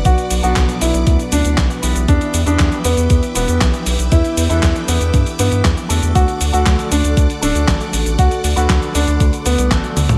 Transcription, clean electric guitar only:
\new Staff \with { instrumentName = "Clean electric guitar" } { \time 4/4 \key e \minor \tempo 4 = 118 <b, fis b d' fis'>8. <b, fis b d' a'>2~ <b, fis b d' a'>8. <e b d' e' g'>8~ | <e b d' e' g'>8. <e b d' e' g'>4.~ <e b d' e' g'>16 <e b d' e' g'>4.~ | <e b d' e' g'>8. <e b d' e' a'>2~ <e b d' e' a'>8. <d a d' fis' a'>8~ | <d a d' fis' a'>8. <d a d' fis' a'>4.~ <d a d' fis' a'>16 <d a d' fis' a'>4.~ |
<d a d' fis' a'>8. <d a d' fis' b'>2~ <d a d' fis' b'>16 <d a d' fis' a'>4 | }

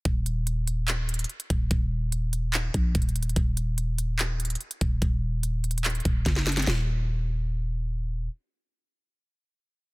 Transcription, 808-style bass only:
\new Staff \with { instrumentName = "808-style bass" } { \clef bass \time 4/4 \key ees \minor \tempo 4 = 145 ees,,2. r8 ees,,8 | ees,,2~ ees,,8 bes,,8 ees,,4 | ees,,2. r8 ees,,8 | ees,,2~ ees,,8 ees,,8 ges,,4 |
ees,,1 | r1 | }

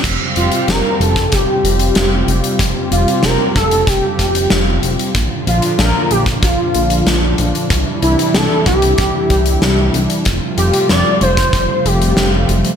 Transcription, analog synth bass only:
\new Staff \with { instrumentName = "Analog synth bass" } { \clef bass \time 4/4 \key f \major \tempo 4 = 94 f,,8 f,,8 f,,8 f,,8 f,,8 f,,8 f,,8 f,,8 | f,,8 f,,8 f,,8 f,,8 f,,8 f,,8 f,,8 f,,8 | bes,,8 bes,,8 bes,,8 bes,,8 bes,,8 bes,,8 bes,,8 bes,,8 | c,8 c,8 c,8 c,8 c,8 c,8 c,8 c,8 |
f,,8 f,,8 f,,8 f,,8 f,,8 f,,8 f,,8 f,,8 | }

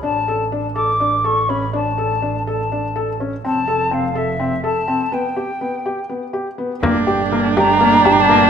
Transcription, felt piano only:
\new Staff \with { instrumentName = "Felt piano" } { \time 7/8 \key g \lydian \tempo 4 = 124 d'8 a'8 d'8 a'8 d'8 a'8 cis'8 | d'8 a'8 d'8 a'8 d'8 a'8 cis'8 | c'8 a'8 c'8 a'8 c'8 a'8 c'8 | b8 g'8 b8 g'8 b8 g'8 b8 |
bes8 g'8 bes8 g'8 bes8 g'8 bes8 | }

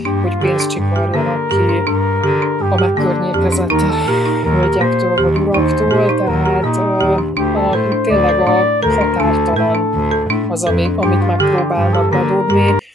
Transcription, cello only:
\new Staff \with { instrumentName = "Cello" } { \clef bass \time 5/4 \key g \minor \tempo 4 = 164 g,4 d8 r8 g,4 d8 r8 g,4 | g,4 d8 r8 g,4 d8 r8 f,4 | ees,4 bes,8 r8 ees,4 bes,8 r8 ees,4 | ees,4 bes,8 r8 ees,4 bes,8 r8 ees,4 |
d,4 a,8 r8 d,4 a,8 r8 d,4 | d,4 a,8 r8 d,4 a,8 r8 f,4 | g,4 d8 r8 g,4 d8 r8 g,4 | }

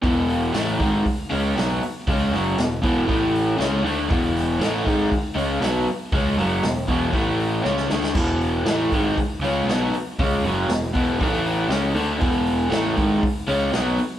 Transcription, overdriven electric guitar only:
\new Staff \with { instrumentName = "Overdriven electric guitar" } { \clef bass \time 4/4 \key e \mixolydian \tempo 4 = 118 <e, b, e>4 <a, e a>8 <gis, dis gis>8 r8 <cis gis cis'>8 <b, fis b>8 r8 | <cis gis cis'>8 <fis, cis fis>8 <e, b,>8 <e, b, e>8 <a, e a>4 <cis gis cis'>8 <d a d'>8 | <e, b, e>4 <a, e a>8 <gis, dis gis>8 r8 <cis gis cis'>8 <b, fis b>8 r8 | <cis gis cis'>8 <fis, cis fis>8 <e, b,>8 <e, b, e>8 <a, e a>4 <cis gis cis'>8 <d a d'>8 |
<e, b, e>4 <a, e a>8 <gis, dis gis>8 r8 <cis gis cis'>8 <b, fis b>8 r8 | <cis gis cis'>8 <fis, cis fis>8 <e, b,>8 <e, b, e>8 <a, e a>4 <cis gis cis'>8 <d a d'>8 | <e, b, e>4 <a, e a>8 <gis, dis gis>8 r8 <cis gis cis'>8 <b, fis b>8 r8 | }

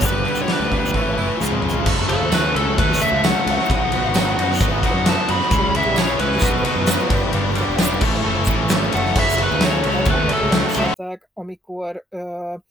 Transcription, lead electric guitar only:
\new Staff \with { instrumentName = "Lead electric guitar" } { \time 4/4 \key fis \dorian \tempo 4 = 132 b'8. cis''16 b'2 r4 | r8 a'8 b'8 a'8 b'8 e''8 fis''4~ | fis''2 r8 fis''8 a''8 b''8~ | b''8 e''8 cis''8 b'2~ b'8~ |
b'8 r2. fis''8 | e''8 b'8 cis''4 b'8 a'8 r8 <a' fis''>8 | }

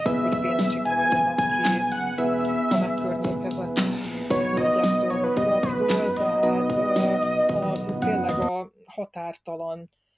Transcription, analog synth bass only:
\new Staff \with { instrumentName = "Analog synth bass" } { \clef bass \time 4/4 \key e \lydian \tempo 4 = 113 e,,4 e,,8 e,,8 e,,8 e,,8 b,,8 fis,,8 | e,,4 e,,8 e,,8 e,,8 e,,8 b,,8 ais,,8 | b,,4 b,,8 b,,8 b,,8 b,,8 fis,8 ais,,8 | b,,4 b,,8 b,,8 b,,8 b,,8 fis,8 dis,8 | }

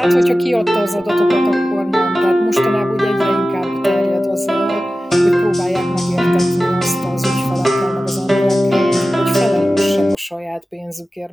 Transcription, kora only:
\new Staff \with { instrumentName = "Kora" } { \time 12/8 \key f \lydian \tempo 4. = 95 << { c'8 r4 a'4 f'4 c''4. f'4~ | f'8 r8 g'8 e'4 c'4. r4 c'4~ | c'8 c''4. r8 b'4 a'4. r4 | r2 r8 f'4 e'4. r4 | } \\ { f4 r8 a'4 r8 c'4 r8 a'4 r8 | c4 r8 e'4 r8 g4 r8 e'4 r8 | f4 r8 c'4 f'4 r8 c'4 c'4 | c4 r8 g4 c'4 r8 g4 g4 | } >> }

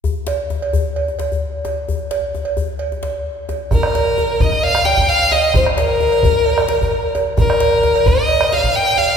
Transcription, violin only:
\new Staff \with { instrumentName = "Violin" } { \time 4/4 \key bes \mixolydian \tempo 4 = 131 r1 | r1 | bes'4. ees''8 f''8 g''8 f''8 ees''8 | c''8 bes'2. r8 |
bes'4. ees''4 f''8 g''8 f''8 | }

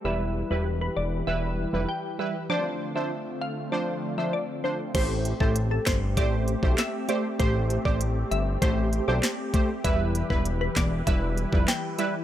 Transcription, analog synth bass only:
\new Staff \with { instrumentName = "Analog synth bass" } { \clef bass \time 4/4 \key a \minor \tempo 4 = 98 e,,8. e,,8. e,,8 e,,8. f,,16 r4 | r1 | a,,8. a,,8. g,,8 a,,8. b,,16 r4 | a,,8. a,,8. g,,8 a,,8. b,,16 r4 |
e,,8. e,,8. e,,8 e,,8. f,,16 r4 | }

